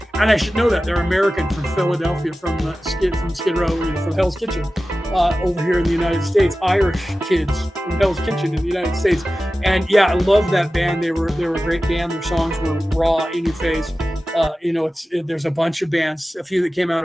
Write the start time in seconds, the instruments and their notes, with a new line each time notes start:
0.00 muted clean electric guitar stroke, closed hi-hat
0.14 analog synth bass D2, clean electric guitar E4 G4 C5, closed hi-hat
0.28 muted clean electric guitar stroke, closed hi-hat
0.42 muted clean electric guitar stroke, kick, snare, clap
0.55 analog synth bass E2, clean electric guitar E4 G4 C5, closed hi-hat
0.68 analog synth bass C2, clean electric guitar E4 G4 D5, closed hi-hat
0.83 analog synth bass C#2, muted clean electric guitar stroke, closed hi-hat
0.96 analog synth bass D2, clean electric guitar E4 G4 C5, kick, closed hi-hat
1.10 muted clean electric guitar stroke, closed hi-hat
1.23 clean electric guitar E4 G4 C5, closed hi-hat
1.37 analog synth bass D2, clean electric guitar E4 G4 C5, closed hi-hat
1.50 muted clean electric guitar stroke, kick, snare, clap
1.64 analog synth bass D2, clean electric guitar E4 G4 C5, closed hi-hat
1.77 analog synth bass D3, clean electric guitar E4 G4 C5, closed hi-hat
1.91 muted clean electric guitar stroke, closed hi-hat
2.05 analog synth bass D3, clean electric guitar E4 G4 C5, kick, closed hi-hat
2.18 muted clean electric guitar stroke, closed hi-hat
2.32 muted clean electric guitar stroke, closed hi-hat
2.46 analog synth bass D2, clean electric guitar E4 G4 C5, closed hi-hat
2.60 analog synth bass D3, kick, snare, clap
2.73 muted clean electric guitar stroke, closed hi-hat
2.86 analog synth bass G1, clean electric guitar E4 A4 B4, closed hi-hat
3.00 analog synth bass F#1, muted clean electric guitar stroke, closed hi-hat
3.12 analog synth bass G1, clean electric guitar E4 A4 B4, kick, closed hi-hat
3.27 muted clean electric guitar stroke, closed hi-hat
3.39 clean electric guitar E4 A4 B4, closed hi-hat
3.54 analog synth bass G1, clean electric guitar E4 A4 B4, closed hi-hat
3.67 muted clean electric guitar stroke, kick, snare, clap
3.81 analog synth bass G1, clean electric guitar E4 A4 B4, closed hi-hat
3.95 analog synth bass G2, clean electric guitar E4 A4 D5, closed hi-hat
4.09 muted clean electric guitar stroke, closed hi-hat
4.22 muted clean electric guitar stroke, kick, closed hi-hat
4.36 muted clean electric guitar stroke, closed hi-hat
4.48 analog synth bass G1, clean electric guitar E4 A4 B4, closed hi-hat
4.63 muted clean electric guitar stroke, closed hi-hat
4.76 muted clean electric guitar stroke, kick, snare, clap
4.90 analog synth bass A1, clean electric guitar E4 A4 B4, closed hi-hat
5.03 analog synth bass F1, clean electric guitar E4 A4 D5, closed hi-hat
5.17 analog synth bass F#1, muted clean electric guitar stroke, closed hi-hat
5.30 analog synth bass G1, clean electric guitar E4 A4 B4, kick, closed hi-hat
5.45 muted clean electric guitar stroke, closed hi-hat
5.57 clean electric guitar E4 A4 B4, closed hi-hat
5.72 analog synth bass G1, clean electric guitar E4 A4 B4, closed hi-hat
5.84 muted clean electric guitar stroke, kick, snare, clap
5.98 analog synth bass G1, clean electric guitar E4 A4 B4, closed hi-hat
6.12 analog synth bass G2, clean electric guitar E4 A4 B4, closed hi-hat
6.26 muted clean electric guitar stroke, closed hi-hat
6.39 analog synth bass G2, clean electric guitar E4 A4 B4, kick, closed hi-hat
6.54 muted clean electric guitar stroke, closed hi-hat
6.66 analog synth bass G2, muted clean electric guitar stroke, closed hi-hat
6.81 analog synth bass E2, clean electric guitar E4 A4 B4, kick, closed hi-hat
6.95 kick, snare, clap
7.08 analog synth bass G2, muted clean electric guitar stroke, closed hi-hat
7.21 clean electric guitar E4 A4 B4, closed hi-hat
7.35 analog synth bass C#2, muted clean electric guitar stroke, closed hi-hat
7.48 analog synth bass D2, clean electric guitar E4 G4 C5, kick, closed hi-hat
7.62 muted clean electric guitar stroke, closed hi-hat
7.75 clean electric guitar E4 G4 C5, closed hi-hat
7.89 analog synth bass D2, clean electric guitar E4 G4 C5, closed hi-hat
8.03 muted clean electric guitar stroke, kick, snare, clap
8.17 analog synth bass D2, clean electric guitar E4 G4 C5, closed hi-hat
8.30 analog synth bass D3, clean electric guitar E4 G4 D5, closed hi-hat
8.45 muted clean electric guitar stroke, closed hi-hat
8.57 muted clean electric guitar stroke, kick, closed hi-hat
8.71 muted clean electric guitar stroke, closed hi-hat
8.83 analog synth bass D2, clean electric guitar E4 G4 C5, closed hi-hat
8.98 muted clean electric guitar stroke, closed hi-hat
9.11 muted clean electric guitar stroke, kick, snare, clap
9.25 analog synth bass E2, clean electric guitar E4 G4 C5, closed hi-hat
9.38 analog synth bass C2, clean electric guitar E4 G4 D5, snare, closed hi-hat
9.53 analog synth bass C#2, muted clean electric guitar stroke, closed hi-hat
9.66 analog synth bass D2, clean electric guitar E4 G4 C5, kick, closed hi-hat
9.80 muted clean electric guitar stroke, closed hi-hat
9.93 clean electric guitar E4 G4 C5, closed hi-hat
10.07 analog synth bass D2, clean electric guitar E4 G4 C5, closed hi-hat
10.20 kick, snare, clap
10.34 analog synth bass D2, clean electric guitar E4 G4 C5, closed hi-hat
10.46 analog synth bass D3, clean electric guitar E4 G4 C5, closed hi-hat
10.61 muted clean electric guitar stroke, closed hi-hat
10.74 analog synth bass D3, muted clean electric guitar stroke, kick, closed hi-hat
10.88 clean electric guitar E4 G4 C5, closed hi-hat
11.02 muted clean electric guitar stroke, closed hi-hat
11.16 analog synth bass D2, muted clean electric guitar stroke, closed hi-hat
11.29 analog synth bass D3, kick, snare, clap
11.43 muted clean electric guitar stroke, closed hi-hat
11.55 analog synth bass G1, clean electric guitar E4 A4 B4, closed hi-hat
11.70 analog synth bass F#1, muted clean electric guitar stroke, closed hi-hat
11.82 analog synth bass G1, clean electric guitar E4 A4 B4, kick, closed hi-hat
11.97 muted clean electric guitar stroke, closed hi-hat
12.10 clean electric guitar E4 A4 B4, closed hi-hat
12.24 analog synth bass G1, clean electric guitar E4 A4 B4, closed hi-hat
12.37 muted clean electric guitar stroke, kick, snare, clap
12.51 analog synth bass G1, clean electric guitar E4 A4 B4, closed hi-hat
12.64 analog synth bass G2, clean electric guitar E4 A4 D5, closed hi-hat
12.78 muted clean electric guitar stroke, closed hi-hat
12.91 analog synth bass G1, muted clean electric guitar stroke, kick, closed hi-hat
13.05 muted clean electric guitar stroke, closed hi-hat
13.18 clean electric guitar E4 A4 B4, closed hi-hat
13.33 muted clean electric guitar stroke, closed hi-hat
13.46 muted clean electric guitar stroke, kick, snare, clap
13.60 analog synth bass A1, clean electric guitar E4 A4 B4, closed hi-hat
13.73 analog synth bass F1, clean electric guitar E4 A4 D5, closed hi-hat
13.87 analog synth bass F#1, muted clean electric guitar stroke, closed hi-hat
14.00 analog synth bass G1, clean electric guitar E4 A4 B4, kick, closed hi-hat
14.14 muted clean electric guitar stroke, closed hi-hat
14.27 clean electric guitar E4 A4 B4, closed hi-hat
14.41 analog synth bass G1, clean electric guitar E4 A4 B4, closed hi-hat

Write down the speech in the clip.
and I should know that they're American from Philadelphia, from the skid from Skid Row, you know, from Hell's Kitchen uh, over here in the United States, Irish kids from Hell's Kitchen in the United States. And yeah, I love that band. They were they were a great band. Their songs were raw, in your face. Uh, you know, it's it, there's a bunch of bands, a few that came out